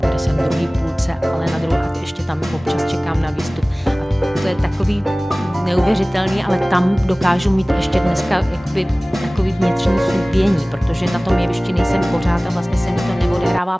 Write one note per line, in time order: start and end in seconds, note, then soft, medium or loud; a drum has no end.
0.03 0.23 F1 medium
0.03 0.71 C3 medium
0.03 0.36 C4 medium
0.03 0.36 F4 medium
0.03 0.36 A4 medium
0.03 0.36 E5 medium
0.03 kick loud
0.03 closed hi-hat medium
0.27 0.47 F1 medium
0.27 kick medium
0.27 closed hi-hat medium
0.38 1.15 C4 medium
0.38 1.15 F4 medium
0.38 1.15 A4 medium
0.38 1.16 E5 medium
0.38 closed hi-hat soft
0.50 0.71 F1 medium
0.50 snare medium
0.63 closed hi-hat soft
0.74 0.95 F1 medium
0.74 kick medium
0.74 closed hi-hat medium
0.87 closed hi-hat soft
0.99 1.18 F1 medium
0.99 kick medium
0.99 closed hi-hat medium
1.22 1.42 F1 medium
1.22 1.71 C4 medium
1.22 1.70 F4 medium
1.22 1.70 A4 medium
1.22 1.71 E5 medium
1.22 closed hi-hat medium
1.35 closed hi-hat soft
1.46 1.66 F1 medium
1.46 snare medium
1.70 2.10 F1 medium
1.70 2.39 F3 medium
1.70 2.58 D4 medium
1.70 2.58 F4 medium
1.70 2.58 A4 medium
1.70 2.58 F5 medium
1.70 kick medium
1.70 closed hi-hat medium
1.82 closed hi-hat soft
1.94 closed hi-hat medium
2.19 2.39 F1 medium
2.19 closed hi-hat medium
2.31 closed hi-hat soft
2.42 2.63 F1 medium
2.42 snare medium
2.66 2.87 F1 medium
2.66 2.76 D4 medium
2.66 2.76 F4 medium
2.66 2.77 A4 medium
2.66 2.78 G5 medium
2.66 closed hi-hat medium
2.78 3.65 D4 medium
2.78 3.65 F4 medium
2.78 3.66 A4 medium
2.78 3.66 F5 medium
2.78 closed hi-hat soft
2.91 3.10 F1 medium
2.91 closed hi-hat medium
3.03 closed hi-hat soft
3.14 3.34 F1 medium
3.14 kick medium
3.14 closed hi-hat medium
3.27 closed hi-hat soft
3.38 3.58 F1 medium
3.38 snare loud
3.52 closed hi-hat soft
3.62 3.82 F1 medium
3.62 kick medium
3.62 closed hi-hat medium
3.75 closed hi-hat soft
3.86 4.06 G1 medium
3.86 4.54 G2 medium
3.86 4.54 D3 medium
3.86 4.19 D4 medium
3.86 4.19 G4 medium
3.86 4.19 B4 medium
3.86 4.19 G5 medium
3.86 kick loud
3.86 closed hi-hat medium
4.10 4.30 G1 medium
4.10 kick medium
4.10 closed hi-hat medium
4.22 4.98 D4 medium
4.22 4.99 G4 medium
4.22 4.98 B4 medium
4.22 4.99 G5 medium
4.22 closed hi-hat soft
4.35 4.54 G1 medium
4.35 snare medium
4.59 4.78 G1 medium
4.59 kick medium
4.59 closed hi-hat medium
4.71 snare soft
4.71 closed hi-hat soft
4.83 5.02 G1 medium
4.83 kick medium
4.83 closed hi-hat medium
5.05 5.27 G1 medium
5.05 5.71 D4 medium
5.05 5.71 G4 medium
5.05 5.71 B4 medium
5.05 5.30 A5 medium
5.05 closed hi-hat medium
5.19 closed hi-hat medium
5.30 5.50 G1 medium
5.30 5.54 A5 soft
5.30 5.53 D6 medium
5.30 snare loud
5.54 5.74 G1 medium
5.54 6.00 F5 medium
5.54 6.00 B5 medium
5.54 closed hi-hat medium
5.66 closed hi-hat soft
5.77 5.98 C2 medium
5.77 6.46 G2 medium
5.77 6.43 F4 medium
5.77 6.43 G4 medium
5.77 6.43 C5 medium
5.77 5.84 F#5 medium
5.77 kick loud
5.77 closed hi-hat medium
5.83 6.46 G5 medium
6.01 6.22 C2 medium
6.01 closed hi-hat medium
6.15 closed hi-hat soft
6.26 6.46 C2 medium
6.26 snare medium
6.39 closed hi-hat soft
6.48 6.69 C2 medium
6.48 6.59 F4 medium
6.48 6.59 G4 medium
6.48 6.59 C5 medium
6.48 6.60 G5 medium
6.48 closed hi-hat medium
6.60 7.49 F4 medium
6.60 7.48 G4 medium
6.60 7.49 C5 medium
6.60 7.49 G5 medium
6.60 closed hi-hat soft
6.73 6.93 C2 medium
6.73 closed hi-hat medium
6.98 7.18 C2 medium
6.98 kick medium
6.98 closed hi-hat medium
7.10 closed hi-hat soft
7.21 7.41 C2 medium
7.21 snare loud
7.46 7.66 C2 medium
7.46 kick medium
7.46 closed hi-hat medium
7.58 closed hi-hat soft
7.68 7.90 D2 medium
7.68 8.37 A2 medium
7.68 9.60 D3 medium
7.68 9.60 C4 medium
7.68 7.91 D4 medium
7.68 11.26 F4 medium
7.68 7.91 A4 medium
7.68 7.91 C5 medium
7.68 7.92 F5 medium
7.68 kick loud
7.68 crash medium
7.92 8.03 D4 medium
7.92 8.03 A4 medium
7.92 8.03 C5 medium
7.92 8.04 F5 medium
7.92 kick medium
7.92 closed hi-hat medium
8.04 8.16 D2 medium
8.04 8.92 D4 medium
8.04 8.92 A4 medium
8.04 8.92 C5 medium
8.04 8.93 F5 medium
8.04 closed hi-hat medium
8.17 8.37 D2 medium
8.17 snare medium
8.41 8.61 D2 medium
8.41 kick medium
8.41 closed hi-hat medium
8.53 closed hi-hat soft
8.66 8.85 D2 medium
8.66 closed hi-hat medium
8.77 closed hi-hat soft
8.89 9.09 D2 medium
8.89 kick medium
8.89 closed hi-hat medium
9.01 closed hi-hat medium
9.13 9.33 D2 medium
9.13 snare loud
9.37 9.57 A1 medium
9.37 kick medium
9.37 closed hi-hat medium
9.49 closed hi-hat soft
9.61 9.81 A#1 medium
9.61 11.28 C#3 medium
9.61 13.59 A#3 medium
9.61 9.83 C#4 medium
9.61 9.84 F4 medium
9.61 9.84 A#4 medium
9.61 9.84 F5 medium
9.61 closed hi-hat medium
9.84 9.95 C#4 medium
9.84 9.96 F4 medium
9.84 9.96 A#4 medium
9.84 9.97 C5 medium
9.84 kick medium
9.84 closed hi-hat medium
9.97 10.07 A#1 medium
9.97 10.84 C#4 medium
9.97 10.85 F4 medium
9.97 10.85 A#4 medium
9.97 10.85 C#5 medium
9.97 closed hi-hat medium
10.08 10.29 A#1 medium
10.08 snare medium
10.22 closed hi-hat soft
10.33 10.53 A#1 medium
10.33 kick medium
10.33 closed hi-hat medium
10.45 snare soft
10.45 closed hi-hat soft
10.57 10.77 A#1 medium
10.57 closed hi-hat medium
10.81 11.01 A#1 medium
10.81 kick medium
10.81 closed hi-hat medium
10.94 closed hi-hat medium
11.05 11.25 A#1 medium
11.05 snare loud
11.19 closed hi-hat soft
11.29 11.69 A#1 medium
11.29 11.98 A#2 medium
11.29 13.59 F3 medium
11.29 11.73 D4 medium
11.29 11.73 G4 medium
11.29 13.59 G4 medium
11.29 11.73 A#4 medium
11.29 11.74 F5 medium
11.29 kick medium
11.29 closed hi-hat medium
11.41 closed hi-hat soft
11.53 closed hi-hat medium
11.66 closed hi-hat soft
11.77 11.88 D4 medium
11.77 11.87 G4 medium
11.77 11.88 A#4 medium
11.77 11.88 F5 medium
11.77 kick medium
11.77 closed hi-hat medium
11.89 11.99 A#1 medium
11.89 12.76 D4 medium
11.89 12.76 G4 medium
11.89 12.77 A#4 medium
11.89 12.77 F5 medium
11.89 closed hi-hat medium
12.01 12.21 A#1 medium
12.01 snare medium
12.14 closed hi-hat soft
12.25 12.45 A#1 medium
12.25 kick medium
12.25 closed hi-hat medium
12.37 snare soft
12.37 closed hi-hat soft
12.49 12.68 A#1 loud
12.49 closed hi-hat medium
12.73 12.93 A#1 medium
12.73 kick medium
12.73 closed hi-hat medium
12.85 closed hi-hat medium
12.96 13.16 A#1 medium
12.96 snare loud
13.20 13.41 A1 medium
13.20 13.59 A#2 medium
13.20 kick medium
13.20 closed hi-hat medium
13.33 closed hi-hat soft
13.43 13.59 A#1 medium
13.43 13.59 D4 medium
13.43 13.59 G4 medium
13.43 13.59 A#4 medium
13.43 13.59 F5 medium
13.43 closed hi-hat medium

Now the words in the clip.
kde jsem v druhé půlce, ale na druhou, a ještě tam občas čekám na výstup. A to je takový neuvěřitelný, ale tam dokážu mít ještě dneska jakoby takový vnitřní vění, protože na tom jevišti nejsem pořád a vlastně se mi to neodehrává